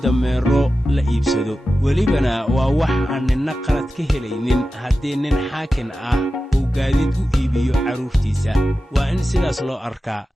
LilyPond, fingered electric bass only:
\new Staff \with { instrumentName = "Fingered electric bass" } { \clef bass \time 4/4 \key bes \minor \tempo 4 = 74 bes,,8 bes,,8 des,8 r8 ges,,8 aes,,16 r16 bes,,8. r16 | r1 | bes,,8 bes,,8 des,8 r8 ges,,8 aes,,16 r16 bes,,8. r16 | }